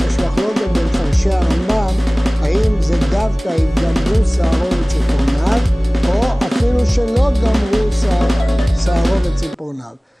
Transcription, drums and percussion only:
0.10 snare soft
0.19 snare loud
0.19 closed hi-hat medium
0.38 snare loud
0.38 closed hi-hat medium
0.48 snare soft
0.56 snare loud
0.56 closed hi-hat medium
0.75 snare loud
0.75 closed hi-hat medium
0.85 snare soft
0.94 snare loud
0.94 closed hi-hat medium
1.04 snare soft
1.13 kick loud
1.13 closed hi-hat medium
1.31 closed hi-hat medium
1.42 snare medium
1.50 snare loud
1.50 closed hi-hat medium
1.61 snare soft
1.69 snare loud
1.69 closed hi-hat medium
1.88 open hi-hat medium
1.98 snare soft
2.07 snare medium
2.07 closed hi-hat medium
2.17 snare medium
2.26 snare loud
2.26 closed hi-hat medium
2.36 closed hi-hat soft
2.45 closed hi-hat medium
2.55 snare medium
2.63 kick loud
2.63 closed hi-hat medium
2.82 closed hi-hat medium
2.93 snare medium
3.01 snare loud
3.01 closed hi-hat medium
3.12 snare soft
3.20 closed hi-hat medium
3.39 closed hi-hat medium
3.49 snare soft
3.58 kick loud
3.58 closed hi-hat medium
3.77 snare loud
3.77 closed hi-hat medium
3.87 snare soft
3.96 snare loud
3.96 closed hi-hat medium
4.06 snare loud
4.06 closed hi-hat medium
4.15 kick loud
4.15 closed hi-hat medium
4.34 closed hi-hat medium
4.44 snare medium
4.52 snare loud
4.52 closed hi-hat medium
4.63 snare soft
4.71 snare loud
4.71 closed hi-hat medium
4.81 snare soft
4.90 open hi-hat medium
5.00 snare soft
5.09 snare medium
5.09 closed hi-hat medium
5.19 snare medium
5.28 snare loud
5.28 closed hi-hat medium
5.38 closed hi-hat soft
5.47 snare medium
5.47 closed hi-hat medium
5.52 snare medium
5.52 closed hi-hat medium
5.57 snare loud
5.57 closed hi-hat medium
5.66 kick loud
5.66 closed hi-hat medium
5.84 closed hi-hat medium
5.95 snare medium
6.03 snare loud
6.03 closed hi-hat medium
6.14 snare soft
6.22 snare loud
6.22 closed hi-hat medium
6.41 snare loud
6.41 closed hi-hat medium
6.51 snare medium
6.51 closed hi-hat medium
6.56 snare medium
6.56 closed hi-hat medium
6.60 kick loud
6.60 closed hi-hat medium
6.79 closed hi-hat medium
6.89 kick loud
6.89 closed hi-hat medium
7.08 closed hi-hat medium
7.16 kick loud
7.16 closed hi-hat medium
7.16 tambourine medium
7.35 closed hi-hat medium
7.35 tambourine medium
7.46 snare medium
7.54 snare loud
7.54 closed hi-hat medium
7.54 tambourine medium
7.65 snare soft
7.73 snare loud
7.73 closed hi-hat medium
7.73 tambourine medium
7.91 open hi-hat medium
7.91 tambourine medium
8.02 snare soft
8.11 snare medium
8.11 closed hi-hat medium
8.11 tambourine medium
8.21 snare medium
8.29 snare loud
8.29 closed hi-hat medium
8.29 tambourine medium
8.40 closed hi-hat soft
8.48 snare medium
8.48 closed hi-hat medium
8.48 tambourine medium
8.59 snare medium
8.67 kick loud
8.67 closed hi-hat medium
8.67 tambourine medium
8.77 snare soft
8.86 closed hi-hat medium
8.86 tambourine medium
8.96 snare medium
8.96 closed hi-hat soft
9.05 snare loud
9.05 closed hi-hat medium
9.05 tambourine medium
9.15 snare soft
9.24 closed hi-hat medium
9.24 tambourine medium
9.42 closed hi-hat medium
9.42 tambourine medium

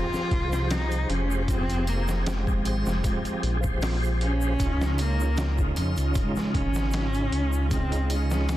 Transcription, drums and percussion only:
0.13 snare soft
0.13 shaker soft
0.31 kick loud
0.31 closed hi-hat medium
0.53 snare soft
0.53 shaker medium
0.70 snare loud
0.70 closed hi-hat medium
0.70 shaker medium
0.91 closed hi-hat soft
0.91 shaker soft
1.10 closed hi-hat medium
1.31 shaker medium
1.48 kick loud
1.48 closed hi-hat medium
1.48 shaker medium
1.69 closed hi-hat soft
1.69 shaker soft
1.87 closed hi-hat medium
1.87 triangle medium
2.08 snare soft
2.08 shaker medium
2.26 snare loud
2.26 closed hi-hat medium
2.26 shaker medium
2.47 kick loud
2.47 shaker soft
2.65 closed hi-hat medium
2.65 triangle medium
2.86 snare soft
2.86 shaker medium
3.04 kick loud
3.04 closed hi-hat medium
3.04 shaker medium
3.25 closed hi-hat soft
3.25 shaker soft
3.43 closed hi-hat medium
3.63 kick medium
3.63 shaker medium
3.82 snare loud
3.82 open hi-hat medium
3.82 shaker medium
4.04 shaker soft
4.21 closed hi-hat medium
4.41 shaker medium
4.59 kick loud
4.59 closed hi-hat medium
4.59 shaker medium
4.81 snare soft
4.81 shaker soft
4.98 closed hi-hat medium
4.98 triangle medium
5.20 shaker medium
5.37 snare loud
5.37 closed hi-hat medium
5.37 shaker medium
5.58 kick medium
5.58 shaker soft
5.76 closed hi-hat medium
5.76 triangle medium
5.97 closed hi-hat soft
5.97 shaker medium
6.14 kick loud
6.14 closed hi-hat medium
6.14 shaker medium
6.36 snare soft
6.36 shaker soft
6.54 kick medium
6.54 closed hi-hat medium
6.74 snare soft
6.74 shaker medium
6.91 snare loud
6.91 closed hi-hat medium
6.91 shaker medium
7.13 closed hi-hat soft
7.13 shaker soft
7.32 closed hi-hat medium
7.53 shaker medium
7.71 kick loud
7.71 closed hi-hat medium
7.71 shaker medium
7.92 closed hi-hat soft
7.92 shaker soft
8.10 closed hi-hat medium
8.10 triangle medium
8.31 snare soft
8.31 shaker medium
8.49 snare loud
8.49 closed hi-hat medium
8.49 shaker medium

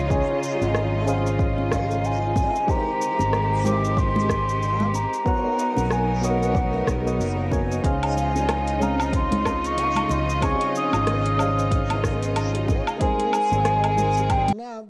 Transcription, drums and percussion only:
0.10 kick loud
0.10 shaker soft
0.43 shaker medium
0.62 high conga medium
0.62 shaker soft
0.75 cross-stick medium
0.75 shaker soft
1.08 shaker medium
1.27 shaker soft
1.39 kick loud
1.39 shaker soft
1.58 high conga medium
1.72 kick medium
1.72 cross-stick medium
1.72 shaker medium
1.91 shaker soft
2.04 shaker soft
2.36 kick loud
2.36 high conga medium
2.36 shaker medium
2.55 shaker soft
2.68 kick loud
2.68 shaker soft
3.02 shaker medium
3.19 high conga medium
3.19 shaker soft
3.33 cross-stick medium
3.33 shaker soft
3.65 low conga medium
3.65 shaker medium
3.84 shaker soft
3.97 kick loud
3.97 shaker soft
4.15 high conga medium
4.15 low conga medium
4.29 kick medium
4.29 cross-stick medium
4.29 shaker medium
4.49 shaker soft
4.62 shaker soft
4.80 low conga medium
4.94 high conga medium
4.94 shaker medium
5.13 shaker soft
5.26 kick loud
5.26 shaker soft
5.59 shaker medium
5.77 high conga loud
5.77 shaker soft
5.91 cross-stick medium
5.91 shaker soft
6.24 shaker medium
6.42 shaker soft
6.55 kick loud
6.55 shaker soft
6.74 high conga medium
6.87 kick medium
6.87 cross-stick medium
6.87 shaker medium
7.07 shaker soft
7.21 shaker soft
7.52 kick loud
7.52 high conga medium
7.52 shaker medium
7.72 shaker soft
7.84 kick loud
7.84 closed hi-hat medium
7.84 shaker soft
8.03 closed hi-hat soft
8.03 low woodblock medium
8.17 shaker medium
8.36 high conga medium
8.36 shaker soft
8.49 cross-stick medium
8.49 closed hi-hat medium
8.49 low woodblock medium
8.49 shaker soft
8.68 closed hi-hat soft
8.81 low conga medium
8.81 shaker medium
9.00 low woodblock medium
9.00 shaker soft
9.13 kick loud
9.13 closed hi-hat medium
9.13 shaker soft
9.32 closed hi-hat soft
9.32 high conga medium
9.32 low conga medium
9.45 kick medium
9.45 cross-stick medium
9.45 low woodblock medium
9.45 shaker medium
9.64 closed hi-hat soft
9.64 shaker soft
9.78 closed hi-hat medium
9.78 shaker soft
9.96 closed hi-hat soft
9.96 low conga medium
9.96 low woodblock medium
10.09 high conga medium
10.09 shaker medium
10.30 shaker soft
10.42 kick loud
10.42 closed hi-hat medium
10.42 low woodblock medium
10.42 shaker soft
10.61 closed hi-hat soft
10.76 shaker medium
10.93 high conga medium
10.93 low woodblock medium
10.93 shaker soft
11.07 cross-stick medium
11.07 closed hi-hat medium
11.07 shaker soft
11.26 closed hi-hat soft
11.39 low woodblock medium
11.39 shaker medium
11.59 shaker soft
11.71 kick loud
11.71 closed hi-hat medium
11.71 shaker soft
11.90 closed hi-hat soft
11.90 high conga medium
11.90 low woodblock medium
12.04 kick medium
12.04 cross-stick medium
12.04 shaker medium
12.23 closed hi-hat soft
12.23 shaker soft
12.36 closed hi-hat medium
12.36 low woodblock medium
12.36 shaker soft
12.55 closed hi-hat soft
12.68 kick loud
12.68 high conga medium
12.68 shaker medium
12.87 low woodblock medium
12.87 shaker soft
13.01 kick loud
13.01 closed hi-hat medium
13.01 shaker soft
13.19 closed hi-hat soft
13.33 low woodblock medium
13.33 shaker medium
13.52 high conga medium
13.52 shaker soft
13.65 cross-stick medium
13.65 closed hi-hat medium
13.65 shaker soft
13.84 closed hi-hat soft
13.84 low woodblock medium
13.98 low conga medium
13.98 shaker medium
14.17 shaker soft
14.30 kick loud
14.30 closed hi-hat medium
14.30 low woodblock medium
14.30 shaker soft
14.48 closed hi-hat soft
14.48 high conga medium
14.48 low conga medium

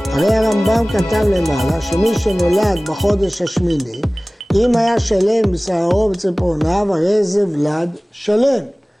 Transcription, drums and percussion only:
0.05 closed hi-hat medium
0.19 claves medium
0.19 shaker medium
0.28 kick loud
0.28 shaker medium
0.42 claves soft
0.42 shaker soft
0.52 closed hi-hat medium
0.65 claves medium
0.65 shaker medium
0.75 kick loud
0.75 mid tom medium
0.75 shaker medium
0.89 claves medium
0.89 high woodblock medium
0.89 shaker soft
0.99 closed hi-hat medium
0.99 mid tom medium
1.13 claves soft
1.13 shaker medium
1.22 kick loud
1.22 shaker medium
1.36 claves medium
1.36 shaker soft
1.46 closed hi-hat medium
1.59 claves medium
1.59 high woodblock medium
1.59 shaker medium
1.68 kick loud
1.68 mid tom medium
1.68 shaker medium
1.83 claves soft
1.83 shaker soft
1.92 closed hi-hat loud
2.06 claves medium
2.06 shaker medium
2.16 kick loud
2.16 shaker medium
2.29 claves medium
2.29 shaker soft
2.39 closed hi-hat medium
2.53 claves soft
2.53 shaker medium
2.63 kick loud
2.63 shaker medium
2.76 claves medium
2.76 shaker soft
2.86 closed hi-hat medium
2.86 high woodblock medium
3.00 claves medium
3.00 shaker medium
3.10 kick loud
3.23 claves soft
3.33 closed hi-hat medium
3.47 claves medium
3.47 high woodblock medium
3.56 kick loud
3.56 mid tom medium
3.70 claves medium
3.80 closed hi-hat loud
3.94 claves soft
4.03 kick loud
4.17 claves medium
4.27 closed hi-hat medium
4.41 claves medium
4.50 kick loud
4.50 mid tom medium
4.64 claves soft
4.64 high woodblock medium
4.74 closed hi-hat medium
4.74 mid tom medium
4.87 claves medium
4.97 kick loud
5.21 closed hi-hat medium
5.44 kick loud
5.67 closed hi-hat medium
5.91 kick loud
6.14 closed hi-hat medium
6.38 kick loud
6.61 kick loud

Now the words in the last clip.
הרי הרמב"ם כתב למעלה שמי שנולד בחודש השמיני, אם היה שלם בשערו ובציפורניו, הרי זה ולד שלם.